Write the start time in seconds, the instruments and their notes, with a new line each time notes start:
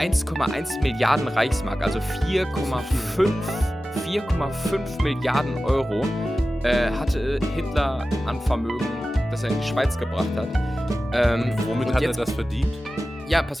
Already playing: steel-string acoustic guitar E3 G3 C#4 E4
0.01 closed hi-hat
0.12 upright bass D2, steel-string acoustic guitar D3, kick, closed hi-hat
0.36 pedal steel guitar A5
0.46 steel-string acoustic guitar D3 A3 D4 F#4, pedal steel guitar F#5, snare, closed hi-hat
0.69 steel-string acoustic guitar D4 F#4, pedal steel guitar A5, closed hi-hat
0.82 upright bass A1, steel-string acoustic guitar A2, pedal steel guitar F#5, kick, closed hi-hat
1.05 pedal steel guitar A5, closed hi-hat
1.16 steel-string acoustic guitar D3 A3 D4 F#4, pedal steel guitar F#5, snare, closed hi-hat
1.39 pedal steel guitar B4, closed hi-hat
1.51 upright bass G1, steel-string acoustic guitar G2, pedal steel guitar C#5 E5, kick, closed hi-hat
1.76 pedal steel guitar B4 D5
1.86 steel-string acoustic guitar D3 G3 B3 G4, pedal steel guitar A4 F#5, snare, closed hi-hat
2.08 steel-string acoustic guitar B3 G4, pedal steel guitar A4 F#5, closed hi-hat
2.21 upright bass D2, steel-string acoustic guitar D3, pedal steel guitar A4 F#5, kick, closed hi-hat
2.43 pedal steel guitar B4 G5, closed hi-hat
2.55 steel-string acoustic guitar D3 G3 B3 G4, pedal steel guitar B4 G5, snare, closed hi-hat
2.77 steel-string acoustic guitar B3 G4, pedal steel guitar B4 G5, closed hi-hat
2.90 upright bass A1, steel-string acoustic guitar A2, pedal steel guitar E5, kick, closed hi-hat
3.25 steel-string acoustic guitar E3 A3 C#4 E4, pedal steel guitar B4 D5, snare, closed hi-hat
3.48 pedal steel guitar A4 C#5 E5 F#5, closed hi-hat
3.60 upright bass E2, steel-string acoustic guitar G2, pedal steel guitar A4 F#5, kick, closed hi-hat
3.83 pedal steel guitar A4 F#5, closed hi-hat
3.95 steel-string acoustic guitar F#2, pedal steel guitar G4 E5, snare, closed hi-hat
4.18 pedal steel guitar G4 E5, closed hi-hat
4.29 upright bass E1, steel-string acoustic guitar E2, pedal steel guitar G4 C#5 E5, kick, closed hi-hat
4.54 pedal steel guitar B4 E5
4.64 steel-string acoustic guitar E3 G3 B3 E4, snare, closed hi-hat
4.86 steel-string acoustic guitar B3 E4, closed hi-hat
4.99 upright bass B1, steel-string acoustic guitar B2, pedal steel guitar D6, kick, closed hi-hat
5.22 pedal steel guitar B5, closed hi-hat
5.34 steel-string acoustic guitar E3 G3 B3 E4, pedal steel guitar A5, snare, closed hi-hat
5.55 steel-string acoustic guitar B3 E4, pedal steel guitar F#5, closed hi-hat
5.68 upright bass A1, steel-string acoustic guitar A2, pedal steel guitar E5, kick, closed hi-hat
5.92 pedal steel guitar B4
6.02 steel-string acoustic guitar E3 A3 C#4 E4, pedal steel guitar A4 B4 E5, snare, closed hi-hat
6.25 steel-string acoustic guitar C#4 E4, pedal steel guitar F#4 C#5, closed hi-hat
6.38 upright bass E1, steel-string acoustic guitar E2, pedal steel guitar E4, kick, closed hi-hat
6.61 pedal steel guitar E4, closed hi-hat
6.72 steel-string acoustic guitar E3 A3 C#4 E4, snare, closed hi-hat
6.94 steel-string acoustic guitar C#4 E4, closed hi-hat
7.07 upright bass G1, steel-string acoustic guitar G2, kick, closed hi-hat
7.41 steel-string acoustic guitar D3 G3 B3 G4, pedal steel guitar C#5 E5, snare, closed hi-hat
7.64 steel-string acoustic guitar B3 G4, pedal steel guitar B4, closed hi-hat
7.68 pedal steel guitar D5
7.76 upright bass D2, steel-string acoustic guitar D3, kick, closed hi-hat
7.99 pedal steel guitar A5, closed hi-hat
8.11 steel-string acoustic guitar D3 G3 B3 G4, snare, closed hi-hat
8.33 steel-string acoustic guitar B3 G4, closed hi-hat
8.46 upright bass D2, steel-string acoustic guitar D3, pedal steel guitar G5, kick, closed hi-hat
8.70 pedal steel guitar B5
8.79 steel-string acoustic guitar D3 A3 D4 F#4, pedal steel guitar B4 D5 A5, snare, closed hi-hat
9.01 steel-string acoustic guitar D4 F#4, pedal steel guitar A4 F#5, closed hi-hat
9.14 upright bass A1, steel-string acoustic guitar A2, pedal steel guitar E5, kick, closed hi-hat
9.38 pedal steel guitar D5, closed hi-hat
9.49 steel-string acoustic guitar D3 A3 D4 F#4, snare, closed hi-hat
9.72 steel-string acoustic guitar D4 F#4, closed hi-hat
9.84 steel-string acoustic guitar E2, upright bass E2, pedal steel guitar A4 D5, kick, closed hi-hat
10.09 pedal steel guitar B4 E5
10.18 steel-string acoustic guitar D3 G#3 B3 E4, snare, closed hi-hat
10.42 closed hi-hat
10.53 upright bass B1, steel-string acoustic guitar F#2, pedal steel guitar F#5, kick, closed hi-hat
10.77 pedal steel guitar E5, closed hi-hat
10.88 steel-string acoustic guitar G#2, pedal steel guitar D5, snare, closed hi-hat
11.12 pedal steel guitar F#5, closed hi-hat
11.23 upright bass A1, steel-string acoustic guitar A2, pedal steel guitar E5, kick, closed hi-hat
11.47 pedal steel guitar E5
11.57 steel-string acoustic guitar E3 A3 C#4 E4, pedal steel guitar B4 E5 A5, snare, closed hi-hat
11.80 steel-string acoustic guitar C#4 E4, pedal steel guitar C#5, closed hi-hat
11.93 upright bass B1, steel-string acoustic guitar B2, kick, closed hi-hat
12.16 closed hi-hat
12.28 upright bass C#2, steel-string acoustic guitar C#3, snare, closed hi-hat
12.50 closed hi-hat
12.62 upright bass D2, steel-string acoustic guitar D3, kick, crash
12.85 clean electric guitar G4 E5, closed hi-hat
12.97 steel-string acoustic guitar D3 A3 D4, snare, closed hi-hat
13.20 closed hi-hat
13.32 upright bass C#2, steel-string acoustic guitar G2, clean electric guitar F#4 D5, kick, closed hi-hat